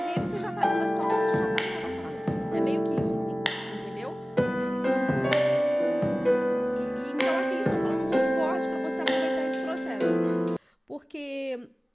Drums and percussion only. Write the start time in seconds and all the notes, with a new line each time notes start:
0.17 kick
1.34 kick
1.58 finger snap
2.28 kick
2.98 kick
3.46 finger snap
4.38 kick
5.09 kick
5.33 finger snap
6.02 kick
7.21 finger snap
7.66 kick
8.13 closed hi-hat
9.07 finger snap, closed hi-hat
9.53 closed hi-hat
9.77 closed hi-hat
10.01 closed hi-hat
10.48 closed hi-hat